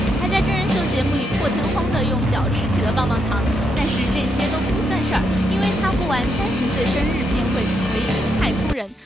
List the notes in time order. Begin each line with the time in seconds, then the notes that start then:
0.07 C1 C2 G2, kick, crash
0.22 B0 B1 F#2
0.38 D1 D2 A2 D3, kick, crash
0.69 B0 B1 F#2, snare, crash
0.84 B0 B1 F#2
1.00 crash
1.31 B0 B1 F#2, snare
1.45 E1 E2 B2
1.60 B0 B1 F#2, snare
1.91 D1 D2 A2 D3, high tom
2.22 C1 C2 G2 C3, high tom
2.52 D1 D2 A2, mid tom
2.68 B0 B1 F#2, mid tom
2.84 G1 G2 D3 G3, mid tom
3.00 mid tom
3.15 A1 A2 E3 A3, mid tom
3.31 floor tom
3.45 B0 B1 F#2, floor tom
3.61 D1 D2 A2, floor tom
3.76 B0 B1 F#2 B2, kick, crash
4.07 C1 C2 G2 C3, kick, crash
4.24 snare
4.38 snare, crash
4.69 D1 D2 A2 D3, kick, crash
5.00 crash
5.14 B0 B1 F#2 B2, kick
5.31 crash
5.61 F#1 F#2 C#3, snare, crash
5.77 B0 B1 F#2
5.92 F1 F2 C3 F3, kick, crash
6.24 kick, crash
6.39 E1 E2 B2 E3, kick
6.54 crash
6.70 B0 B1 F#2, snare
6.85 snare, crash
7.00 D1 D2 A2 D3, kick
7.16 crash
7.31 B0 B1 F#2 B2, kick
7.46 crash
7.77 B0 B1 F#2, crash
8.08 D1 D2 A2 D3, snare, crash
8.39 G1 G2 D3, kick, crash
8.54 B0 B1 F#2, snare
8.69 B0 B1 F#2, kick, crash